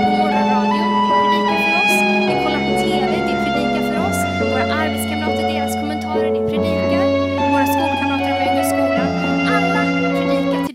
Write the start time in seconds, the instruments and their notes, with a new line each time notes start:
Already playing: grand piano B1 G#3 G#4 D5, violin F#5
0.32 grand piano G#3 G#4 D5, violin A5
0.71 violin B5
1.10 grand piano G#3 G#4 D5
1.48 grand piano C2, violin G#5
1.89 grand piano G#3 F#4 D#5
2.21 violin G#5
2.27 grand piano C#2, violin F#5
2.68 grand piano A3 F#4 C#5
3.07 violin F5
3.11 grand piano C#2
3.53 grand piano B3 G#4 D5
3.94 grand piano F#2, violin F5
4.40 grand piano A3 A4 C#5
4.80 violin F#5
5.27 grand piano A3 A4 C#5
6.14 grand piano A3 A4 C#5
6.56 grand piano F#2, violin C#5
6.84 grand piano C#4
7.13 grand piano C#5
7.38 grand piano C#4, violin A5
7.68 grand piano C#5
7.78 violin G#5
7.94 grand piano C#4
8.20 grand piano C#5, violin F#5
8.45 grand piano C#4
8.58 violin E5
8.70 grand piano C#5
8.96 grand piano F2, violin F5
9.24 grand piano C#4
9.48 grand piano B4
9.74 grand piano C#4
10.00 grand piano B4
10.13 violin C#5
10.25 grand piano C#4
10.52 grand piano B4, violin B4